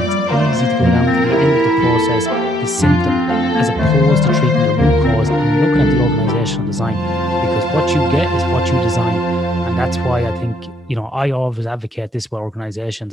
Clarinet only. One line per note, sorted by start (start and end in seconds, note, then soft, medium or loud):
0.07 0.18 G3 soft
0.32 0.56 A3 medium
0.57 0.81 A#3 medium
0.83 1.06 A#3 medium
1.07 1.27 C4 medium
1.25 1.33 F4 soft
1.31 2.56 E4 medium
2.80 2.92 D4 medium
3.06 3.54 C4 medium
3.54 3.65 A#3 medium
3.78 3.89 A3 medium
4.03 4.27 G3 medium
4.28 4.39 A3 medium
4.53 4.64 A#3 medium
4.77 4.89 A#3 medium
5.03 5.14 C4 medium
5.27 6.51 D4 medium
6.78 10.25 F4 soft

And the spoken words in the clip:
It's easy to go down to the end of the process, the symptom, as opposed to treating the root cause and looking at the organizational design, because what you get is what you design. And that's why I think, you know, I always advocate this with organizations.